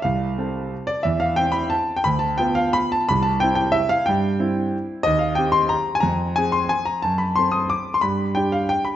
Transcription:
\new Staff \with { instrumentName = "Grand piano" } { \time 3/4 \key c \major \tempo 4 = 180 << { f''2 r8 d''8 | e''8 f''8 g''8 b''8 a''8. g''16 | b''8 a''8 g''8 f''8 b''8 a''8 | b''8 a''8 g''8 g''8 e''8 f''8 |
g''2 r4 | \key c \minor ees''8 f''8 g''8 c'''8 bes''8. aes''16 | bes''4 aes''8 c'''8 aes''8 bes''8 | a''8 b''8 c'''8 ees'''8 d'''8. c'''16 |
b''4 g''8 f''8 g''8 b''8 | } \\ { c,4 <c' a'>2 | e,4 <c' e'>2 | d,4 <b f'>2 | c,4 <c' e'>2 |
g,4 <c' e'>2 | ees,4 <c' g'>2 | f,4 <c' aes'>2 | fis,4 <c' a'>2 |
g,4 <d' g'>2 | } >> }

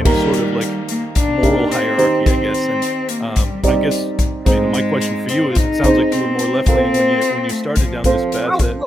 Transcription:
<<
  \new Staff \with { instrumentName = "Upright piano" } { \time 4/4 \key ees \major \tempo 4 = 109 <bes ees' g' bes'>4.~ <bes ees' g' bes'>16 r8. <bes ees' g' bes'>4 <c' ees' g' c''>8~ | <c' ees' g' c''>4~ <c' ees' g' c''>16 r4 r16 <c' ees' g' d''>4. | <c' ees' aes' c''>4.~ <c' ees' aes' c''>16 r8. <c' ees' aes' c''>4. | <c' f' a' bes' c''>4.~ <c' f' a' bes' c''>16 r8. <c' f' a' c''>4. | }
  \new Staff \with { instrumentName = "Upright piano" } { \clef bass \time 4/4 \key ees \major ees4. r2 ees8~ | ees4 r2. | aes,4. r2 r8 | r1 | }
  \new Staff \with { instrumentName = "Cello" } { \time 4/4 \key ees \major g4. bes8 d'4 c'4 | c'4. bes8 g8 g4 r8 | aes4. c'16. f'32 ees'4 c'4 | c'4. a8 f8 f4 r8 | }
  \new DrumStaff \with { instrumentName = "Drums" } \drummode { \time 4/4 <cymc bd>8 hh8 hh8 hh8 <hh bd>8 <hh bd>8 hh8 hh8 | <hh bd>8 hh8 hh8 hh8 <hh bd>8 <hh bd>8 hh8 <hh bd>8 | <hh bd>8 hh8 hh8 hh8 <hh bd>8 <hh bd>8 hh8 hh8 | <hh bd>8 hh8 hh8 hh8 <hh bd>8 <hh bd>8 hh8 <hh bd>8 | }
>>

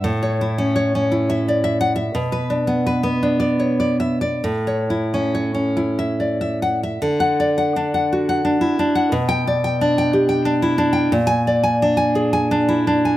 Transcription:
\new Staff \with { instrumentName = "Nylon-string guitar" } { \time 3/4 \key d \major \tempo 4 = 86 << { r2 r8 fis''16 r16 | r2 r8 e''16 r16 | r2 r8 fis''16 r16 | r16 fis''8 r2 r16 |
r16 g''8 r2 r16 | r16 aes''8 r2 r16 | } \\ { a,16 cis''16 e'16 cis'16 cis''16 cis'16 e'16 e''16 d''16 e''8 e''16 | b,16 b'16 d'16 b16 b'16 b16 d'16 d''16 cis''16 d''8 d''16 | a,16 cis''16 e'16 cis'16 cis''16 cis'16 e'16 e''16 d''16 e''8 e''16 | d8 d''16 fis''16 d'16 fis''16 fis'16 fis''16 d'16 e'16 d'16 fis''16 |
b,8 d''16 g''16 d'16 g''16 g'16 g''16 d'16 e'16 d'16 g''16 | bes,8 d''16 aes''16 d'16 aes''16 aes'16 aes''16 d'16 e'16 d'16 aes''16 | } >> }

